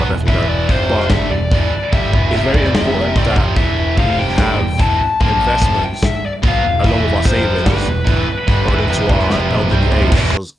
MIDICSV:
0, 0, Header, 1, 7, 480
1, 0, Start_track
1, 0, Tempo, 409836
1, 338, Time_signature, 4, 2, 24, 8
1, 12149, End_track
2, 0, Start_track
2, 0, Title_t, "Lead electric guitar"
2, 0, Program_c, 0, 29
2, 337, Note_on_c, 0, 76, 90
2, 572, Note_off_c, 0, 76, 0
2, 576, Note_on_c, 0, 74, 86
2, 812, Note_on_c, 0, 72, 74
2, 825, Note_off_c, 0, 74, 0
2, 1296, Note_on_c, 0, 76, 87
2, 1311, Note_off_c, 0, 72, 0
2, 1532, Note_off_c, 0, 76, 0
2, 1536, Note_on_c, 0, 74, 99
2, 2264, Note_off_c, 0, 74, 0
2, 2269, Note_on_c, 0, 76, 81
2, 2749, Note_off_c, 0, 76, 0
2, 2763, Note_on_c, 0, 76, 81
2, 2956, Note_off_c, 0, 76, 0
2, 2961, Note_on_c, 0, 74, 77
2, 3194, Note_off_c, 0, 74, 0
2, 3238, Note_on_c, 0, 76, 82
2, 3754, Note_off_c, 0, 76, 0
2, 3754, Note_on_c, 0, 74, 82
2, 3904, Note_off_c, 0, 74, 0
2, 4178, Note_on_c, 0, 76, 83
2, 4627, Note_off_c, 0, 76, 0
2, 4664, Note_on_c, 0, 77, 88
2, 4910, Note_on_c, 0, 79, 90
2, 4911, Note_off_c, 0, 77, 0
2, 5111, Note_off_c, 0, 79, 0
2, 5125, Note_on_c, 0, 79, 101
2, 5623, Note_off_c, 0, 79, 0
2, 5627, Note_on_c, 0, 81, 100
2, 6095, Note_off_c, 0, 81, 0
2, 6109, Note_on_c, 0, 81, 89
2, 6843, Note_off_c, 0, 81, 0
2, 6847, Note_on_c, 0, 79, 92
2, 7081, Note_off_c, 0, 79, 0
2, 7084, Note_on_c, 0, 76, 95
2, 7320, Note_off_c, 0, 76, 0
2, 7330, Note_on_c, 0, 74, 94
2, 7391, Note_off_c, 0, 74, 0
2, 7589, Note_on_c, 0, 77, 95
2, 8035, Note_off_c, 0, 77, 0
2, 8039, Note_on_c, 0, 76, 87
2, 8500, Note_off_c, 0, 76, 0
2, 8505, Note_on_c, 0, 72, 79
2, 8973, Note_off_c, 0, 72, 0
2, 8978, Note_on_c, 0, 71, 76
2, 11329, Note_off_c, 0, 71, 0
2, 12149, End_track
3, 0, Start_track
3, 0, Title_t, "Distorted electric guitar"
3, 0, Program_c, 1, 30
3, 78, Note_on_c, 1, 40, 70
3, 84, Note_on_c, 1, 47, 66
3, 280, Note_off_c, 1, 40, 0
3, 283, Note_off_c, 1, 47, 0
3, 300, Note_on_c, 1, 40, 93
3, 307, Note_on_c, 1, 47, 80
3, 314, Note_on_c, 1, 52, 88
3, 793, Note_off_c, 1, 40, 0
3, 796, Note_off_c, 1, 47, 0
3, 797, Note_on_c, 1, 41, 75
3, 800, Note_off_c, 1, 52, 0
3, 807, Note_on_c, 1, 48, 78
3, 810, Note_on_c, 1, 53, 88
3, 1269, Note_off_c, 1, 41, 0
3, 1273, Note_on_c, 1, 43, 90
3, 1278, Note_off_c, 1, 48, 0
3, 1282, Note_off_c, 1, 53, 0
3, 1283, Note_on_c, 1, 50, 105
3, 1287, Note_on_c, 1, 55, 98
3, 1520, Note_off_c, 1, 43, 0
3, 1525, Note_off_c, 1, 50, 0
3, 1527, Note_off_c, 1, 55, 0
3, 1527, Note_on_c, 1, 40, 60
3, 1535, Note_on_c, 1, 47, 69
3, 1726, Note_off_c, 1, 40, 0
3, 1730, Note_off_c, 1, 47, 0
3, 1762, Note_on_c, 1, 40, 95
3, 1772, Note_on_c, 1, 47, 84
3, 1772, Note_on_c, 1, 52, 91
3, 2005, Note_off_c, 1, 40, 0
3, 2009, Note_off_c, 1, 47, 0
3, 2010, Note_off_c, 1, 52, 0
3, 2261, Note_on_c, 1, 50, 84
3, 2263, Note_on_c, 1, 43, 86
3, 2271, Note_on_c, 1, 55, 82
3, 2494, Note_off_c, 1, 50, 0
3, 2495, Note_off_c, 1, 43, 0
3, 2499, Note_off_c, 1, 55, 0
3, 2501, Note_on_c, 1, 40, 92
3, 2513, Note_on_c, 1, 47, 89
3, 2513, Note_on_c, 1, 52, 97
3, 2734, Note_off_c, 1, 40, 0
3, 2740, Note_off_c, 1, 47, 0
3, 2740, Note_off_c, 1, 52, 0
3, 2744, Note_on_c, 1, 41, 85
3, 2747, Note_on_c, 1, 48, 93
3, 2755, Note_on_c, 1, 53, 92
3, 2976, Note_off_c, 1, 41, 0
3, 2978, Note_off_c, 1, 48, 0
3, 2981, Note_off_c, 1, 53, 0
3, 2985, Note_on_c, 1, 40, 91
3, 2987, Note_on_c, 1, 47, 90
3, 2992, Note_on_c, 1, 52, 88
3, 3207, Note_off_c, 1, 40, 0
3, 3211, Note_on_c, 1, 41, 87
3, 3216, Note_off_c, 1, 47, 0
3, 3218, Note_off_c, 1, 52, 0
3, 3221, Note_on_c, 1, 48, 96
3, 3223, Note_on_c, 1, 53, 119
3, 3677, Note_off_c, 1, 48, 0
3, 3690, Note_off_c, 1, 41, 0
3, 3690, Note_off_c, 1, 53, 0
3, 3692, Note_on_c, 1, 48, 90
3, 3695, Note_on_c, 1, 55, 91
3, 3703, Note_on_c, 1, 60, 100
3, 3930, Note_off_c, 1, 48, 0
3, 3931, Note_off_c, 1, 55, 0
3, 3932, Note_on_c, 1, 41, 80
3, 3935, Note_off_c, 1, 60, 0
3, 3942, Note_on_c, 1, 48, 101
3, 3948, Note_on_c, 1, 53, 96
3, 4166, Note_off_c, 1, 41, 0
3, 4171, Note_off_c, 1, 53, 0
3, 4171, Note_on_c, 1, 40, 83
3, 4173, Note_off_c, 1, 48, 0
3, 4175, Note_on_c, 1, 52, 97
3, 4178, Note_on_c, 1, 47, 78
3, 4650, Note_off_c, 1, 40, 0
3, 4652, Note_off_c, 1, 52, 0
3, 4653, Note_off_c, 1, 47, 0
3, 4661, Note_on_c, 1, 41, 77
3, 4662, Note_on_c, 1, 48, 91
3, 4671, Note_on_c, 1, 53, 90
3, 5128, Note_off_c, 1, 41, 0
3, 5132, Note_on_c, 1, 43, 84
3, 5135, Note_off_c, 1, 48, 0
3, 5140, Note_off_c, 1, 53, 0
3, 5144, Note_on_c, 1, 50, 92
3, 5144, Note_on_c, 1, 55, 103
3, 5360, Note_off_c, 1, 43, 0
3, 5364, Note_on_c, 1, 40, 64
3, 5366, Note_off_c, 1, 50, 0
3, 5370, Note_on_c, 1, 47, 78
3, 5376, Note_off_c, 1, 55, 0
3, 5565, Note_off_c, 1, 40, 0
3, 5568, Note_off_c, 1, 47, 0
3, 5596, Note_on_c, 1, 40, 88
3, 5601, Note_on_c, 1, 47, 99
3, 5603, Note_on_c, 1, 52, 87
3, 5833, Note_off_c, 1, 40, 0
3, 5845, Note_off_c, 1, 47, 0
3, 5845, Note_off_c, 1, 52, 0
3, 6093, Note_on_c, 1, 46, 93
3, 6095, Note_on_c, 1, 53, 81
3, 6100, Note_on_c, 1, 58, 88
3, 6562, Note_on_c, 1, 41, 81
3, 6563, Note_off_c, 1, 53, 0
3, 6567, Note_off_c, 1, 46, 0
3, 6571, Note_on_c, 1, 48, 85
3, 6574, Note_off_c, 1, 58, 0
3, 6577, Note_on_c, 1, 53, 86
3, 6805, Note_off_c, 1, 41, 0
3, 6809, Note_off_c, 1, 48, 0
3, 6812, Note_off_c, 1, 53, 0
3, 7521, Note_on_c, 1, 47, 92
3, 7532, Note_on_c, 1, 59, 93
3, 7533, Note_on_c, 1, 54, 94
3, 7764, Note_off_c, 1, 47, 0
3, 7770, Note_off_c, 1, 54, 0
3, 7770, Note_off_c, 1, 59, 0
3, 7770, Note_on_c, 1, 40, 69
3, 7780, Note_on_c, 1, 47, 72
3, 7967, Note_off_c, 1, 40, 0
3, 7973, Note_off_c, 1, 47, 0
3, 8008, Note_on_c, 1, 40, 70
3, 8019, Note_on_c, 1, 47, 80
3, 8022, Note_on_c, 1, 52, 92
3, 8474, Note_off_c, 1, 40, 0
3, 8479, Note_on_c, 1, 41, 79
3, 8481, Note_off_c, 1, 47, 0
3, 8485, Note_off_c, 1, 52, 0
3, 8486, Note_on_c, 1, 48, 87
3, 8489, Note_on_c, 1, 53, 90
3, 8962, Note_off_c, 1, 41, 0
3, 8966, Note_off_c, 1, 48, 0
3, 8968, Note_off_c, 1, 53, 0
3, 8980, Note_on_c, 1, 43, 97
3, 8986, Note_on_c, 1, 50, 110
3, 8988, Note_on_c, 1, 55, 108
3, 9212, Note_off_c, 1, 43, 0
3, 9216, Note_off_c, 1, 50, 0
3, 9216, Note_on_c, 1, 40, 70
3, 9217, Note_off_c, 1, 55, 0
3, 9221, Note_on_c, 1, 47, 77
3, 9410, Note_off_c, 1, 40, 0
3, 9412, Note_off_c, 1, 47, 0
3, 9442, Note_on_c, 1, 40, 97
3, 9448, Note_on_c, 1, 47, 100
3, 9451, Note_on_c, 1, 52, 106
3, 9684, Note_off_c, 1, 40, 0
3, 9687, Note_off_c, 1, 47, 0
3, 9688, Note_off_c, 1, 52, 0
3, 9931, Note_on_c, 1, 50, 94
3, 9933, Note_on_c, 1, 43, 89
3, 9937, Note_on_c, 1, 55, 96
3, 10167, Note_off_c, 1, 43, 0
3, 10168, Note_off_c, 1, 50, 0
3, 10171, Note_off_c, 1, 55, 0
3, 10172, Note_on_c, 1, 40, 84
3, 10175, Note_on_c, 1, 47, 86
3, 10181, Note_on_c, 1, 52, 88
3, 10401, Note_off_c, 1, 40, 0
3, 10403, Note_off_c, 1, 47, 0
3, 10406, Note_on_c, 1, 41, 87
3, 10408, Note_on_c, 1, 48, 75
3, 10411, Note_off_c, 1, 52, 0
3, 10416, Note_on_c, 1, 53, 94
3, 10644, Note_off_c, 1, 41, 0
3, 10646, Note_off_c, 1, 48, 0
3, 10649, Note_on_c, 1, 40, 73
3, 10650, Note_off_c, 1, 53, 0
3, 10657, Note_on_c, 1, 52, 97
3, 10659, Note_on_c, 1, 47, 85
3, 10882, Note_off_c, 1, 40, 0
3, 10887, Note_on_c, 1, 41, 94
3, 10890, Note_off_c, 1, 52, 0
3, 10891, Note_off_c, 1, 47, 0
3, 10898, Note_on_c, 1, 48, 92
3, 10902, Note_on_c, 1, 53, 104
3, 11344, Note_off_c, 1, 48, 0
3, 11354, Note_off_c, 1, 53, 0
3, 11358, Note_on_c, 1, 48, 89
3, 11359, Note_on_c, 1, 55, 89
3, 11364, Note_off_c, 1, 41, 0
3, 11370, Note_on_c, 1, 60, 93
3, 11585, Note_off_c, 1, 48, 0
3, 11599, Note_on_c, 1, 41, 95
3, 11599, Note_on_c, 1, 48, 89
3, 11600, Note_off_c, 1, 55, 0
3, 11606, Note_off_c, 1, 60, 0
3, 11607, Note_on_c, 1, 53, 93
3, 11830, Note_off_c, 1, 41, 0
3, 11835, Note_off_c, 1, 48, 0
3, 11835, Note_on_c, 1, 40, 86
3, 11839, Note_on_c, 1, 47, 84
3, 11841, Note_off_c, 1, 53, 0
3, 11846, Note_on_c, 1, 52, 104
3, 12149, Note_off_c, 1, 40, 0
3, 12149, Note_off_c, 1, 47, 0
3, 12149, Note_off_c, 1, 52, 0
3, 12149, End_track
4, 0, Start_track
4, 0, Title_t, "Picked electric bass"
4, 0, Program_c, 2, 34
4, 90, Note_on_c, 2, 28, 62
4, 318, Note_off_c, 2, 28, 0
4, 325, Note_on_c, 2, 28, 87
4, 779, Note_off_c, 2, 28, 0
4, 811, Note_on_c, 2, 29, 87
4, 1262, Note_off_c, 2, 29, 0
4, 1294, Note_on_c, 2, 31, 83
4, 1520, Note_off_c, 2, 31, 0
4, 1531, Note_on_c, 2, 28, 82
4, 1759, Note_off_c, 2, 28, 0
4, 1775, Note_on_c, 2, 28, 88
4, 2001, Note_off_c, 2, 28, 0
4, 2261, Note_on_c, 2, 31, 93
4, 2485, Note_off_c, 2, 31, 0
4, 2497, Note_on_c, 2, 28, 89
4, 2723, Note_off_c, 2, 28, 0
4, 2751, Note_on_c, 2, 29, 94
4, 2970, Note_off_c, 2, 29, 0
4, 2983, Note_on_c, 2, 28, 94
4, 3206, Note_off_c, 2, 28, 0
4, 3218, Note_on_c, 2, 29, 88
4, 3667, Note_off_c, 2, 29, 0
4, 3695, Note_on_c, 2, 36, 96
4, 3922, Note_off_c, 2, 36, 0
4, 3934, Note_on_c, 2, 29, 71
4, 4161, Note_off_c, 2, 29, 0
4, 4173, Note_on_c, 2, 28, 79
4, 4624, Note_off_c, 2, 28, 0
4, 4656, Note_on_c, 2, 29, 91
4, 5105, Note_off_c, 2, 29, 0
4, 5137, Note_on_c, 2, 31, 91
4, 5363, Note_off_c, 2, 31, 0
4, 5390, Note_on_c, 2, 28, 81
4, 5610, Note_off_c, 2, 28, 0
4, 5620, Note_on_c, 2, 28, 89
4, 5845, Note_off_c, 2, 28, 0
4, 6095, Note_on_c, 2, 34, 78
4, 6545, Note_off_c, 2, 34, 0
4, 6574, Note_on_c, 2, 29, 91
4, 6801, Note_off_c, 2, 29, 0
4, 7533, Note_on_c, 2, 35, 86
4, 7760, Note_off_c, 2, 35, 0
4, 7775, Note_on_c, 2, 28, 71
4, 8001, Note_off_c, 2, 28, 0
4, 8013, Note_on_c, 2, 28, 85
4, 8463, Note_off_c, 2, 28, 0
4, 8497, Note_on_c, 2, 29, 91
4, 8945, Note_off_c, 2, 29, 0
4, 8974, Note_on_c, 2, 31, 86
4, 9200, Note_off_c, 2, 31, 0
4, 9214, Note_on_c, 2, 28, 86
4, 9440, Note_off_c, 2, 28, 0
4, 9447, Note_on_c, 2, 28, 95
4, 9676, Note_off_c, 2, 28, 0
4, 9930, Note_on_c, 2, 31, 81
4, 10157, Note_off_c, 2, 31, 0
4, 10170, Note_on_c, 2, 28, 85
4, 10397, Note_off_c, 2, 28, 0
4, 10417, Note_on_c, 2, 29, 96
4, 10637, Note_off_c, 2, 29, 0
4, 10644, Note_on_c, 2, 28, 89
4, 10874, Note_off_c, 2, 28, 0
4, 10898, Note_on_c, 2, 29, 82
4, 11344, Note_off_c, 2, 29, 0
4, 11381, Note_on_c, 2, 36, 93
4, 11602, Note_off_c, 2, 36, 0
4, 11614, Note_on_c, 2, 29, 86
4, 11838, Note_off_c, 2, 29, 0
4, 11857, Note_on_c, 2, 28, 93
4, 12149, Note_off_c, 2, 28, 0
4, 12149, End_track
5, 0, Start_track
5, 0, Title_t, "Muted distorted electric guitar strokes"
5, 2018, Note_on_c, 9, 29, 64
5, 2135, Note_off_c, 9, 29, 0
5, 5847, Note_on_c, 9, 29, 54
5, 5965, Note_off_c, 9, 29, 0
5, 9703, Note_on_c, 9, 29, 62
5, 9820, Note_off_c, 9, 29, 0
5, 12149, End_track
6, 0, Start_track
6, 0, Title_t, "Muted picked electric bass strokes"
6, 2021, Note_on_c, 9, 29, 34
6, 2138, Note_off_c, 9, 29, 0
6, 5870, Note_on_c, 9, 29, 35
6, 5987, Note_off_c, 9, 29, 0
6, 9687, Note_on_c, 9, 29, 34
6, 9804, Note_off_c, 9, 29, 0
6, 12149, End_track
7, 0, Start_track
7, 0, Title_t, "Drums"
7, 328, Note_on_c, 9, 36, 103
7, 332, Note_on_c, 9, 46, 56
7, 445, Note_off_c, 9, 36, 0
7, 449, Note_off_c, 9, 46, 0
7, 809, Note_on_c, 9, 36, 98
7, 810, Note_on_c, 9, 46, 55
7, 926, Note_off_c, 9, 36, 0
7, 928, Note_off_c, 9, 46, 0
7, 1171, Note_on_c, 9, 38, 31
7, 1284, Note_off_c, 9, 38, 0
7, 1284, Note_on_c, 9, 38, 113
7, 1284, Note_on_c, 9, 46, 55
7, 1292, Note_on_c, 9, 36, 109
7, 1401, Note_off_c, 9, 38, 0
7, 1401, Note_off_c, 9, 46, 0
7, 1409, Note_off_c, 9, 36, 0
7, 1774, Note_on_c, 9, 36, 121
7, 1774, Note_on_c, 9, 46, 58
7, 1891, Note_off_c, 9, 36, 0
7, 1891, Note_off_c, 9, 46, 0
7, 2257, Note_on_c, 9, 36, 104
7, 2258, Note_on_c, 9, 46, 51
7, 2375, Note_off_c, 9, 36, 0
7, 2376, Note_off_c, 9, 46, 0
7, 2499, Note_on_c, 9, 36, 98
7, 2617, Note_off_c, 9, 36, 0
7, 2740, Note_on_c, 9, 46, 52
7, 2858, Note_off_c, 9, 46, 0
7, 2978, Note_on_c, 9, 36, 84
7, 3095, Note_off_c, 9, 36, 0
7, 3097, Note_on_c, 9, 38, 29
7, 3214, Note_off_c, 9, 38, 0
7, 3217, Note_on_c, 9, 38, 117
7, 3217, Note_on_c, 9, 46, 64
7, 3334, Note_off_c, 9, 38, 0
7, 3334, Note_off_c, 9, 46, 0
7, 3699, Note_on_c, 9, 36, 104
7, 3703, Note_on_c, 9, 46, 60
7, 3816, Note_off_c, 9, 36, 0
7, 3820, Note_off_c, 9, 46, 0
7, 3938, Note_on_c, 9, 36, 98
7, 4055, Note_off_c, 9, 36, 0
7, 4169, Note_on_c, 9, 46, 51
7, 4175, Note_on_c, 9, 36, 102
7, 4286, Note_off_c, 9, 46, 0
7, 4292, Note_off_c, 9, 36, 0
7, 4655, Note_on_c, 9, 36, 100
7, 4657, Note_on_c, 9, 46, 54
7, 4773, Note_off_c, 9, 36, 0
7, 4774, Note_off_c, 9, 46, 0
7, 5016, Note_on_c, 9, 38, 30
7, 5129, Note_off_c, 9, 38, 0
7, 5129, Note_on_c, 9, 38, 111
7, 5129, Note_on_c, 9, 46, 59
7, 5134, Note_on_c, 9, 36, 113
7, 5246, Note_off_c, 9, 38, 0
7, 5246, Note_off_c, 9, 46, 0
7, 5251, Note_off_c, 9, 36, 0
7, 5616, Note_on_c, 9, 36, 98
7, 5620, Note_on_c, 9, 46, 58
7, 5733, Note_off_c, 9, 36, 0
7, 5737, Note_off_c, 9, 46, 0
7, 6098, Note_on_c, 9, 36, 98
7, 6104, Note_on_c, 9, 46, 47
7, 6215, Note_off_c, 9, 36, 0
7, 6222, Note_off_c, 9, 46, 0
7, 6579, Note_on_c, 9, 36, 97
7, 6585, Note_on_c, 9, 46, 55
7, 6696, Note_off_c, 9, 36, 0
7, 6703, Note_off_c, 9, 46, 0
7, 6939, Note_on_c, 9, 38, 28
7, 7056, Note_off_c, 9, 38, 0
7, 7057, Note_on_c, 9, 36, 99
7, 7059, Note_on_c, 9, 38, 117
7, 7059, Note_on_c, 9, 46, 55
7, 7174, Note_off_c, 9, 36, 0
7, 7176, Note_off_c, 9, 38, 0
7, 7176, Note_off_c, 9, 46, 0
7, 7536, Note_on_c, 9, 36, 112
7, 7542, Note_on_c, 9, 46, 61
7, 7653, Note_off_c, 9, 36, 0
7, 7659, Note_off_c, 9, 46, 0
7, 8014, Note_on_c, 9, 36, 91
7, 8014, Note_on_c, 9, 46, 58
7, 8131, Note_off_c, 9, 36, 0
7, 8131, Note_off_c, 9, 46, 0
7, 8496, Note_on_c, 9, 36, 102
7, 8505, Note_on_c, 9, 46, 54
7, 8613, Note_off_c, 9, 36, 0
7, 8622, Note_off_c, 9, 46, 0
7, 8867, Note_on_c, 9, 38, 33
7, 8973, Note_off_c, 9, 38, 0
7, 8973, Note_on_c, 9, 38, 115
7, 8973, Note_on_c, 9, 46, 54
7, 8975, Note_on_c, 9, 36, 112
7, 9090, Note_off_c, 9, 38, 0
7, 9090, Note_off_c, 9, 46, 0
7, 9092, Note_off_c, 9, 36, 0
7, 9447, Note_on_c, 9, 46, 58
7, 9451, Note_on_c, 9, 36, 122
7, 9564, Note_off_c, 9, 46, 0
7, 9568, Note_off_c, 9, 36, 0
7, 9930, Note_on_c, 9, 36, 109
7, 9931, Note_on_c, 9, 46, 58
7, 10047, Note_off_c, 9, 36, 0
7, 10048, Note_off_c, 9, 46, 0
7, 10171, Note_on_c, 9, 36, 97
7, 10288, Note_off_c, 9, 36, 0
7, 10399, Note_on_c, 9, 46, 50
7, 10516, Note_off_c, 9, 46, 0
7, 10651, Note_on_c, 9, 36, 98
7, 10765, Note_on_c, 9, 38, 31
7, 10768, Note_off_c, 9, 36, 0
7, 10883, Note_off_c, 9, 38, 0
7, 10892, Note_on_c, 9, 38, 67
7, 11009, Note_off_c, 9, 38, 0
7, 11134, Note_on_c, 9, 48, 78
7, 11251, Note_off_c, 9, 48, 0
7, 11264, Note_on_c, 9, 48, 60
7, 11377, Note_on_c, 9, 47, 85
7, 11381, Note_off_c, 9, 48, 0
7, 11494, Note_off_c, 9, 47, 0
7, 11617, Note_on_c, 9, 43, 90
7, 11734, Note_off_c, 9, 43, 0
7, 11736, Note_on_c, 9, 43, 88
7, 11851, Note_on_c, 9, 36, 110
7, 11853, Note_off_c, 9, 43, 0
7, 11854, Note_on_c, 9, 49, 127
7, 11854, Note_on_c, 9, 57, 58
7, 11969, Note_off_c, 9, 36, 0
7, 11971, Note_off_c, 9, 49, 0
7, 11971, Note_off_c, 9, 57, 0
7, 12149, End_track
0, 0, End_of_file